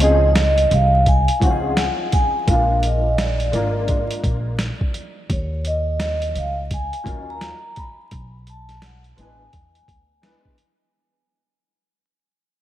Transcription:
Already playing: C#2
0.00 F3 C4 C#4 D#4 G#4 D#5, closed hi-hat
0.35 snare, closed hi-hat
0.58 closed hi-hat
0.71 C2 F5, closed hi-hat
1.06 G#5, kick, closed hi-hat
1.28 closed hi-hat
1.40 C#2 F3 C4 C#4 D#4 F#4 F#5, kick, closed hi-hat
1.50 G#4
1.77 snare, closed hi-hat
2.12 G#5, kick, closed hi-hat
2.46 A#1 G#3 A#3 D4 F4 A#4 F5, kick, closed hi-hat
2.83 D#5, closed hi-hat
3.18 D5, snare, closed hi-hat
3.40 closed hi-hat
3.52 G#1 G#3 A#3 D4 F4 A#4, closed hi-hat
3.88 kick, closed hi-hat
4.11 closed hi-hat
4.24 A#1, kick, closed hi-hat
4.59 snare, closed hi-hat
4.81 kick
4.94 closed hi-hat
5.30 D#2 C#5, kick, closed hi-hat
5.65 D#5, closed hi-hat
6.00 snare, closed hi-hat
6.22 closed hi-hat
6.36 C#2 F5, closed hi-hat
6.71 G#5, kick, closed hi-hat
6.93 closed hi-hat
7.04 D#2 F#3 C#4 D#4 F4 A#4, kick, closed hi-hat
7.30 A#5
7.41 snare, closed hi-hat
7.76 B5, kick, closed hi-hat
8.11 B1, kick, closed hi-hat
8.47 A5, closed hi-hat
8.69 snare, closed hi-hat
8.82 F#5, snare, closed hi-hat
9.04 closed hi-hat
9.16 A1 G#3 B3 D4 E4 B4, closed hi-hat
9.20 G#5
9.53 E2, kick, closed hi-hat
9.75 closed hi-hat
9.88 D2, kick, closed hi-hat
10.22 G#3 B3 D4 E4 B4, snare, closed hi-hat
10.45 kick
10.58 closed hi-hat

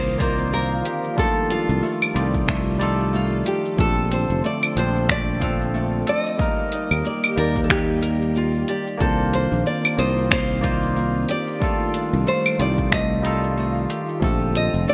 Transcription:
Already playing: C2 D3 D#3 F3 A#3 C4 D#4 F4 C5 D#6
0.18 A#3 D#4 F4 A#4 D5, kick, closed hi-hat, shaker
0.22 C5
0.39 shaker
0.53 A#3 A#4, shaker
0.85 G4, closed hi-hat, shaker
1.04 shaker
1.15 D#3 G3 A3 D4 F4 A4, kick, shaker
1.20 A4
1.50 D4 F4, closed hi-hat, shaker
1.69 C2, shaker
1.82 A3, shaker
2.02 claves, shaker
2.14 C2 D#3 G3 D#4 F4 D5, closed hi-hat, shaker
2.34 kick, shaker
2.48 A3, finger snap, kick, shaker
2.79 G3 D#4 F4 D5, closed hi-hat, shaker
2.83 A4
3.00 shaker
3.13 A3 F4, shaker
3.46 G4, closed hi-hat, shaker
3.65 shaker
3.77 A#1 D3 F3 A3 C4 D4 A4, kick, shaker
4.11 C4 C5, closed hi-hat, shaker
4.30 F1, shaker
4.44 A3 D5, shaker
4.63 claves, shaker
4.76 A#1 F3 C4 D4 C5, closed hi-hat, shaker
4.96 shaker
5.09 A3 D5, finger snap, kick, shaker
5.40 F3 C4 D4 F4, kick, closed hi-hat, shaker
5.44 A4
5.61 shaker
5.74 A3, shaker
6.07 A4 D5, closed hi-hat, shaker
6.20 D#5
6.26 shaker
6.37 D#3 G3 A#3 D#4 G4 D#5, kick, shaker
6.41 A#4
6.72 D#4, closed hi-hat, shaker
6.91 D#2, claves, shaker
7.04 A#3 D5, shaker
7.24 claves, shaker
7.36 D#2 G3 A#3 D#4 G4 A#4 D5, closed hi-hat, shaker
7.56 kick, shaker
7.64 A4
7.69 A#3 G4, finger snap, kick, shaker
8.02 A#4, closed hi-hat, shaker
8.22 shaker
8.35 A#3 F4, shaker
8.54 shaker
8.68 G4 D5, closed hi-hat, shaker
8.87 shaker
8.98 C2 D#3 A#3 C4 D4 F4 A4, kick, shaker
9.02 C5
9.33 D4 C5, closed hi-hat, shaker
9.52 A#1, shaker
9.66 A#3 D5, shaker
9.85 claves, shaker
9.97 C2 D#3 A#3 D#4 F4 C5 D#6, closed hi-hat, shaker
10.18 shaker
10.31 A#3 C5, finger snap, kick, shaker
10.61 A#3 D#4 F4 D5, kick, closed hi-hat, shaker
10.65 C5
10.83 shaker
10.96 A#3, shaker
11.29 G4 D5, closed hi-hat, shaker
11.48 shaker
11.59 D#3 G3 A3 D4 F4, kick, shaker
11.64 A4
11.94 D4, closed hi-hat, shaker
12.13 C2, shaker
12.27 A3 C5, shaker
12.46 claves, shaker
12.59 C2 D#3 G3 D#4 F4 D5, closed hi-hat, shaker
12.78 kick, shaker
12.92 A3 D#5, finger snap, kick, shaker
13.22 G3 D#4 F4 D#5, closed hi-hat, shaker
13.26 A4
13.44 shaker
13.57 A3, shaker
13.90 G4, closed hi-hat, shaker
14.09 shaker
14.20 A#1 D3 F3 A3 C4 A5, kick, shaker
14.24 A4
14.55 C4 D#5, closed hi-hat, shaker
14.74 F1, shaker
14.88 A3 D5, shaker

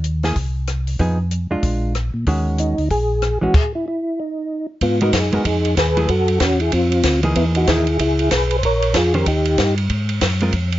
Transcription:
Already playing: D#2
0.04 closed hi-hat
0.23 A#3 E4 G#4, snare, open hi-hat
0.36 C2, kick, open hi-hat
0.67 cross-stick, closed hi-hat
0.87 open hi-hat
0.99 F2 F3 B3 D#4 G#4, kick, open hi-hat
1.31 closed hi-hat
1.51 F2 G#3 D4 F4
1.63 A#1, kick, open hi-hat
1.95 cross-stick, closed hi-hat
2.14 A#2
2.26 D#2 D#3 G#3 C#4 F#4, kick, open hi-hat
2.58 D#4, closed hi-hat
2.78 D2, open hi-hat
2.90 A#1 G#4, kick, open hi-hat
3.22 cross-stick, closed hi-hat
3.41 A#1 E3 G#3 C#4 F#4
3.54 G#4, kick, crash
3.75 E4
3.88 E4
4.20 D#4
4.81 G#2 B3 F4, kick, ride
5.01 G#3 B3 D#4 F#4 A#4, ride
5.13 F#2 D#4 G#4, kick, snare, hi-hat pedal, ride
5.32 F#2 G#3 B3 F#4 A#4, ride
5.45 F2 D#4 G#4, kick, ride
5.65 ride
5.77 D#2 G#4 B4, kick, snare, hi-hat pedal, ride
5.97 F#3 A3 E4 G#4, ride
6.09 F#2 F#4 A4, kick, ride
6.28 ride
6.40 E2 C#4 F#4, kick, snare, hi-hat pedal, ride
6.60 E4 G#4, ride
6.72 F2 C4 F4, kick, ride
6.92 ride
7.03 D2, kick, snare, hi-hat pedal, ride
7.23 E3 A#3 D#4 G#4, ride
7.36 E2 B3 E4, kick, ride
7.55 D#4 F#4, ride
7.67 D#2 E3 A#3 D#4 E4 G#4, kick, snare, hi-hat pedal, ride
7.87 ride
7.99 C#2 E4 G#4, kick, ride
8.19 ride
8.31 B1 G#4 B4, kick, snare, hi-hat pedal, ride
8.51 ride
8.59 C5
8.63 A#1 A#4 C#5, kick, ride
8.82 ride
8.94 F2 F4 G#4, kick, snare, hi-hat pedal, ride
9.14 D#3 C#4 G4 A#4 C5, ride
9.26 D#2 D#4 G4, kick, ride
9.45 ride
9.58 G2, kick, snare, hi-hat pedal, ride
9.78 ride
9.90 G#2, kick, ride
10.09 ride
10.21 F#2, kick, snare, hi-hat pedal, ride
10.40 G#3 C4 F4 A#4, ride
10.53 F2, kick, ride
10.72 ride

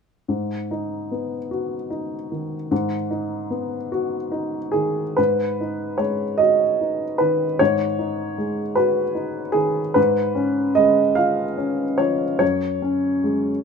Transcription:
0.28 G#2
0.71 D#4
1.11 B3
1.51 F#4
1.90 D#4
2.32 D#3
2.71 G#2
3.11 D#4
3.50 B3
3.92 F#4
4.31 D#4
4.72 D#3 G#4
5.17 G#2 B4
5.61 D#4
5.98 G#3 C#5
6.38 F#4 D#5
6.81 D#4
7.18 D#3 B4
7.59 G#2 C#5
7.99 D#4
8.38 G#3
8.75 F#4 B4
9.15 D#4
9.52 D#3 G#4
9.94 G#2 B4
10.35 C#4
10.75 G#3 D#5
11.15 F4 F5
11.58 C#4
11.98 F3 C#5
12.39 F#2 C#5
12.82 C#4
13.24 G#3

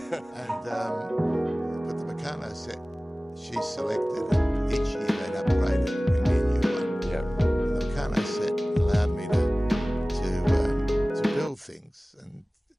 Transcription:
Already playing: B3 C#4 D#4 F#4 A#4
0.49 D#5 A#5
0.70 C#5 F#5
0.87 A#4 D#5
1.09 F#4 B4
1.18 E2 G#3
1.24 B3 D#4
1.30 F#4 A#4
3.56 A#4 D#5 A#5
3.77 G#4 C#5
3.95 F#4 B4
4.16 E4 A#4
4.29 F#1 E3 F#3 G#3 C#4 D#4 G#4 D#5 A#5, kick
4.33 E4 G#4, closed hi-hat
4.73 G#4, closed hi-hat
4.95 B4
5.08 finger snap, snare, closed hi-hat
5.45 B1 F#3 B3 C#4 D#4, kick
5.50 F#4 A#4, closed hi-hat
5.71 C#5
5.87 B4, closed hi-hat
6.07 B1, kick
6.22 B3 C#4 D#4, kick, closed hi-hat
6.26 B1 F#4 G#4
6.62 A#4, finger snap, snare, closed hi-hat
7.02 D#1, closed hi-hat
7.37 E1 E3 G#3 B3 D#4 F#4 G#4 A#5, kick, closed hi-hat
7.42 F#4 A#4
7.81 closed hi-hat
8.16 G#4, finger snap, snare, closed hi-hat
8.58 closed hi-hat
8.76 F#1, kick
8.93 kick, closed hi-hat
9.29 G#1 G#3 B3 D#4, kick
9.34 F#4 B4, closed hi-hat
9.70 E1, finger snap, snare, closed hi-hat
10.09 F1, closed hi-hat
10.44 F#1 E3 F#3 G#3 C#4 D#4 G#4 D#5, kick
10.48 E4 G#4, closed hi-hat
10.88 G#4, closed hi-hat
11.10 B4
11.24 finger snap, snare, closed hi-hat

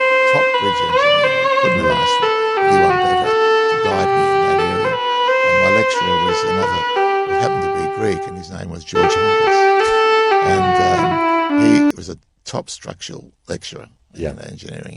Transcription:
Already playing: C5
0.54 B4
0.89 D5
1.24 C5
1.83 C5
1.90 B4
2.23 A4
2.57 G4
2.90 F#4
3.25 A4
3.84 A4
3.91 G4
4.59 A4
4.84 C5
4.93 B4
5.27 C5
5.95 B4
6.29 A4
6.62 B4
6.96 G4
7.28 G4
8.95 A4
9.03 G4
9.09 A4
9.47 G4
9.80 A4
10.31 G4
10.48 G4
10.60 F#4
10.99 E4
11.04 F#4
11.11 E4
11.49 D4

